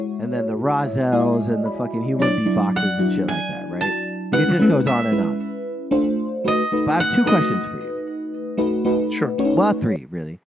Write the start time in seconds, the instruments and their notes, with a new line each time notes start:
Already playing: fm electric piano G#3 E4 F#4 C#5
0.86 fm electric piano E5
1.12 fm electric piano G#3 E4 F#4 D5 G#5
1.20 fm electric piano D#5
1.66 fm electric piano B5
2.19 fm electric piano F#3 D4 E4 C#5, koto D5
2.45 fm electric piano F#3 D4 E4 D5
2.76 koto F#5
2.98 fm electric piano F#3 D4 E4 F#4
3.28 koto G#5
3.81 koto A5
4.32 fm electric piano G#3 C#4 E4 B4, koto F#5
4.59 fm electric piano G#3 C#4 E4 B4
4.87 koto E5
5.11 fm electric piano G#3 C#4 E4 B4
5.91 fm electric piano A3 D4 F4 C5
6.44 fm electric piano A3 D#4 F#4 B4, koto D#5
6.72 fm electric piano A3 D#4 F#4 B4
7.00 koto F#5
7.25 fm electric piano A3 D#4 F#4 B4, koto D#5
8.57 fm electric piano A3 D#4 F#4 B4
8.85 fm electric piano A3 D#4 F#4 B4
9.38 fm electric piano A3 C#4 F#4 C#5
9.45 fm electric piano D#4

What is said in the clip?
and then the Rahzels and the fucking human beatboxes and shit like that, right? Like it just Mhm. goes on and on. But I have two questions for you. Sure. Well, three really.